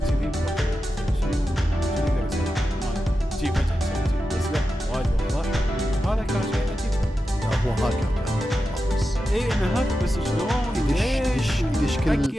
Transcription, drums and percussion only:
0.09 kick loud
0.09 cabasa soft
0.23 high conga loud
0.33 open hi-hat loud
0.33 low conga medium
0.33 cabasa medium
0.48 closed hi-hat medium
0.48 cabasa soft
0.58 kick loud
0.58 clap loud
0.58 high conga medium
0.58 cabasa soft
0.72 closed hi-hat medium
0.83 open hi-hat loud
0.83 cabasa medium
0.97 closed hi-hat medium
0.97 high conga loud
0.97 cabasa soft
1.08 kick loud
1.08 cabasa soft
1.22 closed hi-hat medium
1.33 kick medium
1.33 open hi-hat loud
1.33 high conga medium
1.33 cabasa medium
1.47 closed hi-hat medium
1.47 low conga medium
1.47 cabasa soft
1.57 kick loud
1.57 clap loud
1.57 cabasa soft
1.82 open hi-hat medium
1.82 high conga loud
1.82 cabasa medium
1.96 closed hi-hat medium
1.96 low conga loud
1.96 cabasa soft
2.07 kick loud
2.07 cabasa soft
2.21 high conga loud
2.32 open hi-hat loud
2.32 low conga medium
2.32 cabasa medium
2.46 closed hi-hat medium
2.46 cabasa soft
2.56 kick loud
2.56 clap loud
2.56 high conga medium
2.56 cabasa soft
2.71 closed hi-hat medium
2.82 open hi-hat loud
2.82 cabasa medium
2.96 closed hi-hat medium
2.96 high conga loud
2.96 cabasa soft
3.06 kick loud
3.06 cabasa soft
3.20 closed hi-hat medium
3.31 open hi-hat loud
3.31 high conga medium
3.31 cabasa medium
3.45 closed hi-hat medium
3.45 low conga medium
3.45 cabasa soft
3.56 kick loud
3.56 clap loud
3.56 cabasa soft
3.81 open hi-hat loud
3.81 high conga loud
3.81 cabasa medium
3.95 closed hi-hat medium
3.95 low conga loud
3.95 cabasa soft
4.06 kick loud
4.06 cabasa soft
4.20 high conga medium
4.30 open hi-hat loud
4.30 low conga medium
4.30 cabasa medium
4.45 closed hi-hat medium
4.45 cabasa soft
4.55 kick loud
4.55 clap loud
4.55 high conga medium
4.55 cabasa soft
4.69 closed hi-hat medium
4.80 open hi-hat loud
4.80 cabasa medium
4.94 closed hi-hat medium
4.94 high conga loud
4.94 cabasa soft
5.05 kick loud
5.05 cabasa soft
5.19 closed hi-hat medium
5.30 kick medium
5.30 open hi-hat loud
5.30 high conga medium
5.30 cabasa medium
5.44 closed hi-hat medium
5.44 low conga medium
5.44 cabasa soft
5.54 kick loud
5.54 clap loud
5.54 cabasa soft
5.79 open hi-hat loud
5.79 high conga loud
5.79 cabasa medium
5.93 closed hi-hat medium
5.93 low conga medium
5.93 cabasa soft
6.04 kick loud
6.04 cabasa soft
6.18 high conga medium
6.29 open hi-hat loud
6.29 low conga medium
6.29 cabasa medium
6.43 closed hi-hat medium
6.43 cabasa soft
6.53 kick loud
6.53 clap loud
6.53 high conga medium
6.53 cabasa soft
6.67 closed hi-hat medium
6.78 open hi-hat medium
6.78 cabasa medium
6.92 closed hi-hat medium
6.92 high conga medium
6.92 cabasa soft
7.03 kick loud
7.03 cabasa soft
7.17 closed hi-hat medium
7.28 open hi-hat loud
7.28 high conga medium
7.28 cabasa medium
7.42 closed hi-hat medium
7.42 low conga medium
7.42 cabasa soft
7.52 kick loud
7.52 clap loud
7.52 cabasa soft
7.77 open hi-hat medium
7.77 high conga loud
7.77 cabasa medium
7.91 closed hi-hat medium
7.91 low conga medium
7.91 cabasa soft
8.02 kick loud
8.02 cabasa soft
8.16 high conga medium
8.27 open hi-hat loud
8.27 low conga medium
8.27 cabasa medium
8.41 closed hi-hat medium
8.41 cabasa soft
8.51 kick loud
8.51 clap loud
8.51 high conga medium
8.51 cabasa soft
8.66 closed hi-hat medium
8.77 open hi-hat medium
8.77 cabasa medium
8.91 closed hi-hat medium
8.91 high conga medium
8.91 cabasa soft
9.01 kick loud
9.01 cabasa soft
9.15 closed hi-hat medium
9.26 kick medium
9.26 open hi-hat loud
9.26 high conga medium
9.26 cabasa medium
9.40 closed hi-hat medium
9.40 low conga medium
9.40 cabasa soft
9.50 kick loud
9.50 clap loud
9.50 cabasa soft
9.76 open hi-hat medium
9.76 high conga medium
9.76 cabasa medium
9.90 closed hi-hat medium
9.90 low conga medium
9.90 cabasa soft
10.01 kick loud
10.01 cabasa soft
10.15 high conga medium
10.25 open hi-hat loud
10.25 low conga medium
10.25 cabasa medium
10.39 closed hi-hat medium
10.39 cabasa soft
10.50 kick loud
10.50 clap loud
10.50 high conga medium
10.50 cabasa soft
10.64 closed hi-hat medium
10.75 open hi-hat medium
10.75 cabasa medium
10.89 closed hi-hat medium
10.89 high conga medium
10.89 cabasa soft
11.00 kick loud
11.00 cabasa soft
11.14 closed hi-hat medium
11.24 open hi-hat loud
11.24 high conga medium
11.24 cabasa medium
11.39 closed hi-hat medium
11.39 low conga medium
11.39 cabasa soft
11.49 kick loud
11.49 clap loud
11.49 cabasa soft
11.74 open hi-hat medium
11.74 high conga loud
11.74 cabasa medium
11.88 closed hi-hat medium
11.88 low conga medium
11.88 cabasa soft
11.99 kick loud
11.99 cabasa soft
12.13 closed hi-hat soft
12.13 high conga medium

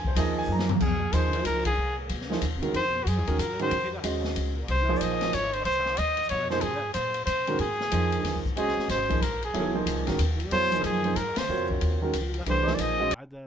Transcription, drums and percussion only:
0.05 kick medium
0.16 hi-hat pedal medium
0.16 ride medium
0.59 snare medium
0.69 floor tom medium
0.80 kick medium
0.80 crash medium
1.13 hi-hat pedal medium
1.13 ride medium
1.33 ride soft
1.45 hi-hat pedal medium
1.45 ride medium
1.65 kick medium
1.65 ride medium
2.09 ride medium
2.21 snare soft
2.32 snare soft
2.42 hi-hat pedal medium
2.42 ride medium
2.63 ride soft
2.74 ride medium
3.07 hi-hat pedal medium
3.07 ride medium
3.27 ride soft
3.39 hi-hat pedal medium
3.39 ride medium
3.59 ride soft
3.71 ride medium
4.04 hi-hat pedal medium
4.04 ride medium
4.24 snare medium
4.36 ride medium
4.68 ride soft
5.01 hi-hat pedal medium
5.01 ride medium
5.21 snare medium
5.21 ride soft
5.33 hi-hat pedal medium
5.33 ride medium
5.53 ride soft
5.65 ride medium
5.86 snare soft
5.97 hi-hat pedal medium
5.97 ride medium
6.17 ride soft
6.29 ride medium
6.50 snare soft
6.61 ride medium
6.94 hi-hat pedal medium
6.94 ride medium
7.14 ride soft
7.27 hi-hat pedal medium
7.27 ride medium
7.47 ride soft
7.59 ride soft
7.80 snare soft
7.92 hi-hat pedal medium
7.92 ride medium
8.12 ride soft
8.25 snare soft
8.25 ride medium
8.45 kick soft
8.57 ride medium
8.68 snare soft
8.79 snare soft
8.89 snare soft
8.89 hi-hat pedal medium
8.89 ride medium
9.10 kick medium
9.10 ride soft
9.22 hi-hat pedal soft
9.22 ride medium
9.43 ride soft
9.54 ride medium
9.87 hi-hat pedal medium
9.87 ride medium
10.07 snare soft
10.07 ride soft
10.19 hi-hat pedal medium
10.19 ride medium
10.40 ride soft
10.51 ride medium
10.72 ride soft
10.84 hi-hat pedal medium
10.84 ride medium
11.04 ride soft
11.16 hi-hat pedal medium
11.16 ride medium
11.36 snare medium
11.36 ride medium
11.70 kick soft
11.81 ride medium
12.13 hi-hat pedal medium
12.13 ride medium
12.34 ride soft
12.46 ride medium
12.67 snare soft
12.78 hi-hat pedal medium
12.78 ride medium
13.11 hi-hat pedal medium
13.11 ride medium

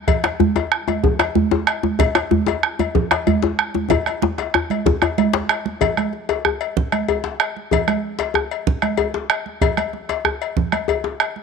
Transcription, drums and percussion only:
0.08 bombo rim soft
0.08 bombo low loud
0.08 cowbell medium
0.08 djembe slap soft
0.08 djembe bass medium
0.08 low conga medium
0.24 bombo rim medium
0.24 cowbell soft
0.24 djembe slap medium
0.24 djembe slap soft
0.24 high conga soft
0.40 bombo rim soft
0.40 djembe slap soft
0.40 high conga medium
0.40 djembe bass medium
0.56 cowbell soft
0.56 djembe slap medium
0.56 djembe tone medium
0.56 high conga soft
0.72 bombo rim loud
0.88 cowbell soft
0.88 djembe slap soft
0.88 djembe tone medium
0.88 high conga medium
1.03 bombo low loud
1.03 low conga medium
1.03 djembe bass medium
1.19 bombo rim medium
1.19 cowbell medium
1.19 djembe slap medium
1.35 high conga medium
1.35 djembe bass medium
1.51 djembe slap medium
1.51 djembe tone medium
1.67 bombo rim loud
1.67 cowbell medium
1.83 djembe tone medium
1.83 high conga medium
1.99 bombo rim soft
1.99 bombo low loud
1.99 cowbell medium
1.99 djembe slap soft
1.99 djembe bass medium
1.99 low conga medium
2.15 bombo rim medium
2.15 cowbell medium
2.15 djembe slap soft
2.15 djembe slap medium
2.15 high conga soft
2.31 bombo rim soft
2.31 high conga medium
2.31 djembe bass medium
2.46 cowbell medium
2.46 djembe slap medium
2.46 djembe tone medium
2.46 high conga soft
2.63 bombo rim medium
2.79 cowbell soft
2.79 djembe slap soft
2.79 djembe tone medium
2.79 high conga medium
2.95 bombo low loud
2.95 djembe bass medium
2.95 low conga medium
3.11 bombo rim medium
3.11 cowbell medium
3.11 djembe slap medium
3.27 cowbell soft
3.27 high conga medium
3.27 djembe bass medium
3.42 djembe slap medium
3.42 djembe tone medium
3.59 bombo rim loud
3.74 high conga soft
3.74 djembe tone medium
3.90 bombo rim soft
3.90 bombo low medium
3.90 cowbell medium
3.90 djembe slap soft
3.90 high conga soft
3.90 djembe tone loud
3.90 low conga medium
3.90 djembe bass medium
4.06 bombo rim medium
4.06 cowbell medium
4.06 high conga soft
4.22 bombo rim soft
4.22 djembe slap soft
4.22 high conga medium
4.22 djembe tone loud
4.38 bombo rim soft
4.38 cowbell soft
4.38 djembe slap medium
4.38 djembe tone medium
4.54 bombo rim medium
4.54 djembe slap soft
4.54 djembe tone loud
4.70 cowbell soft
4.70 djembe slap soft
4.70 high conga medium
4.86 bombo low loud
4.86 djembe tone loud
4.86 djembe bass medium
4.86 low conga medium
5.02 bombo rim medium
5.02 cowbell soft
5.02 djembe tone loud
5.18 cowbell medium
5.18 high conga medium
5.33 bombo rim soft
5.33 djembe slap loud
5.33 djembe slap medium
5.33 djembe tone medium
5.49 bombo rim loud
5.49 cowbell soft
5.49 djembe slap soft
5.65 bombo rim soft
5.65 high conga medium
5.81 bombo low medium
5.81 cowbell medium
5.81 djembe bass medium
5.81 low conga medium
5.97 bombo rim medium
5.97 cowbell soft
5.97 djembe slap soft
5.97 high conga medium
6.13 djembe slap soft
6.13 high conga soft
6.29 bombo rim soft
6.29 cowbell medium
6.29 djembe slap medium
6.29 djembe tone medium
6.45 bombo rim medium
6.45 djembe bass medium
6.61 cowbell soft
6.77 bombo low medium
6.77 low conga medium
6.92 bombo rim medium
6.92 cowbell soft
6.92 high conga medium
7.09 cowbell soft
7.09 djembe bass medium
7.24 bombo rim soft
7.24 djembe slap medium
7.24 djembe tone medium
7.40 bombo rim loud
7.40 cowbell soft
7.40 djembe slap soft
7.57 high conga soft
7.71 bombo low medium
7.71 cowbell medium
7.71 djembe bass medium
7.71 low conga medium
7.87 bombo rim medium
7.87 cowbell medium
7.87 djembe slap soft
7.87 high conga medium
8.19 bombo rim soft
8.19 cowbell medium
8.19 djembe slap medium
8.19 djembe tone medium
8.34 bombo rim medium
8.34 djembe bass medium
8.51 cowbell soft
8.67 bombo low medium
8.67 low conga medium
8.82 bombo rim medium
8.82 cowbell soft
8.82 high conga medium
8.97 cowbell medium
8.97 djembe bass medium
9.14 bombo rim soft
9.14 djembe slap medium
9.14 djembe tone medium
9.30 bombo rim loud
9.30 cowbell soft
9.30 djembe slap soft
9.46 high conga soft
9.61 bombo low loud
9.61 cowbell medium
9.61 low conga medium
9.61 djembe bass medium
9.77 bombo rim medium
9.77 cowbell medium
9.77 high conga medium
9.93 djembe slap soft
9.93 high conga soft
10.09 bombo rim soft
10.09 cowbell medium
10.09 djembe slap medium
10.09 djembe tone soft
10.25 bombo rim medium
10.25 djembe bass medium
10.42 cowbell soft
10.57 bombo low medium
10.57 low conga medium
10.72 bombo rim medium
10.72 cowbell medium
10.72 high conga medium
10.88 cowbell medium
10.88 djembe bass medium
11.04 bombo rim soft
11.04 djembe slap medium
11.04 djembe tone medium
11.20 bombo rim medium
11.20 cowbell soft
11.20 djembe slap soft
11.36 high conga soft

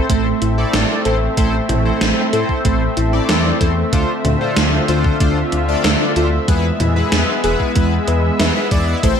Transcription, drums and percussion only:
0.10 kick loud
0.10 closed hi-hat medium
0.42 closed hi-hat medium
0.73 snare loud
0.73 closed hi-hat medium
1.05 closed hi-hat medium
1.37 kick loud
1.37 closed hi-hat medium
1.69 closed hi-hat medium
1.69 mid tom medium
2.01 snare loud
2.01 closed hi-hat medium
2.33 closed hi-hat medium
2.49 kick medium
2.65 kick loud
2.65 closed hi-hat medium
2.97 closed hi-hat medium
3.29 snare loud
3.29 closed hi-hat medium
3.61 kick loud
3.61 closed hi-hat medium
3.93 kick loud
3.93 closed hi-hat medium
4.25 closed hi-hat medium
4.25 mid tom medium
4.56 snare loud
4.56 closed hi-hat medium
4.88 closed hi-hat medium
5.04 kick loud
5.20 kick loud
5.20 closed hi-hat medium
5.52 closed hi-hat medium
5.84 snare loud
5.84 closed hi-hat medium
6.16 closed hi-hat medium
6.48 kick loud
6.48 closed hi-hat medium
6.80 closed hi-hat medium
6.80 mid tom medium
7.12 snare loud
7.12 closed hi-hat medium
7.44 closed hi-hat medium
7.60 kick medium
7.76 kick loud
7.76 closed hi-hat medium
8.08 closed hi-hat medium
8.40 snare loud
8.40 closed hi-hat medium
8.71 kick loud
8.71 closed hi-hat medium
9.03 kick loud
9.03 closed hi-hat medium

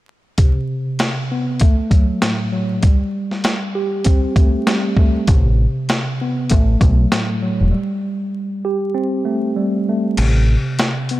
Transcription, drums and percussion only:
0.38 kick loud
0.38 closed hi-hat medium
0.99 snare loud
0.99 closed hi-hat medium
1.60 kick medium
1.60 closed hi-hat medium
1.91 kick medium
1.91 closed hi-hat soft
2.22 snare loud
2.22 closed hi-hat medium
2.83 kick loud
2.83 closed hi-hat medium
3.31 snare soft
3.44 snare loud
3.44 closed hi-hat medium
4.04 kick medium
4.04 closed hi-hat medium
4.36 kick loud
4.36 closed hi-hat soft
4.67 snare loud
4.67 closed hi-hat medium
4.97 kick medium
5.28 kick loud
5.28 closed hi-hat medium
5.89 snare loud
5.89 closed hi-hat medium
6.50 kick medium
6.50 closed hi-hat medium
6.81 kick loud
6.81 closed hi-hat medium
7.12 snare loud
7.12 closed hi-hat medium
10.17 closed hi-hat medium
10.17 crash medium
10.79 snare loud
10.79 closed hi-hat medium
11.09 closed hi-hat medium

